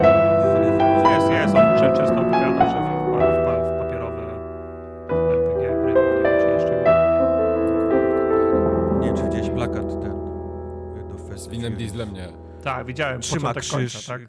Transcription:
0.00 G1 E5
0.17 E3
0.30 B3
0.43 G4
0.55 E4
0.68 B4
0.80 E4 G5
0.94 B4
1.05 E4 B5
1.19 B3
1.32 E3
1.45 G2
1.56 A1 E5
1.70 F#3
1.82 C4
1.95 F#4
2.08 A#1
2.21 F#3
2.33 C#4 G#5
2.48 F#4
2.60 B1 F#5
2.76 D#3
2.90 B3
3.07 F#4
3.17 E2 E3 B3 G4 E5
5.09 E2 B4
5.26 E3
5.40 B3
5.55 G4
5.69 E4
5.84 G4
5.95 B3 C5
6.11 G4
6.25 E4 D5
6.40 B3
6.56 E3
6.71 B2
6.86 E2 E5
7.03 E3
7.19 C4
7.38 A4
7.56 E4
7.75 A4
7.91 C4 G4
8.12 A4
8.30 E4 A4
8.52 E1 C4
8.65 B1
8.75 E3
8.91 G3
8.97 C3
9.04 B3
9.15 E4

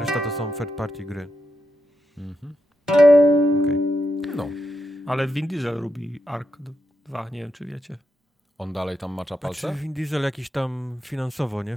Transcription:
Already playing: D3 A#4 C5 D5 F5 G5 A#5 C6
0.08 G4
1.16 F#4
1.42 F4
2.88 G3
2.93 D4
2.98 G4

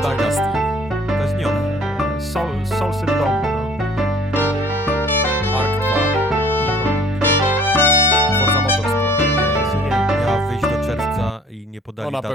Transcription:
Already playing: G1 C4 G4 A#4 C5 A5
0.18 D3 D4 D5
0.36 G3 G4 G5
0.54 D2 A3 A4 A5
0.90 A1 F#3 F#4 F#5
1.08 G1 D3 D4 D5
1.45 D3 D4 D5
1.81 G3 G4 G5
1.98 D2 D4 D5 D6
2.35 F#3 F#4 F#5
2.52 G1
2.71 A3 A4 A5
3.07 D3 D4 D5
3.25 G3 G4 G5
3.42 D2 A3 A4 A5
3.79 A1 F#3 F#4 F#5
3.97 G1 D3 D4 D5
4.33 D3 D4 G4 A#4 D5
4.53 G4 A#4
4.69 G3 G4 G5
4.87 D2 D4 D5 D6
5.07 A4 D5
5.24 F#3 F#4 A4 C5 F#5
5.40 G1 F#4 A4
5.59 A3 A4 A5
5.78 A4 C5
5.95 D3 D4 D5
6.13 G3 G4 A#4 G5
6.30 D2 A3 F#4 A4 A5
6.66 A1 F#3 F#4 F#5
6.84 G1 D3 D4 D5
7.21 D3 D4 A#4 D5
7.39 G3 G4 A4 C5 G5
7.59 D5 G5
7.75 D2 D4 D5 F#5 D6
8.11 A3 A4 A5
8.29 G1 D5 F#5
8.47 D4 D5 D6
8.67 D5 G5
8.83 A#3 A#4 D5 A5
9.18 D2 D3 D4 D5
9.37 F#3 F#4 F#5
9.55 A3 A4 A5
9.73 G1
9.91 G3 G4 G5
10.09 D3 D4 D5
10.27 G3 G4 G5
10.62 D2 D4 D5 D6
10.99 A3 A4 A5
11.16 G1

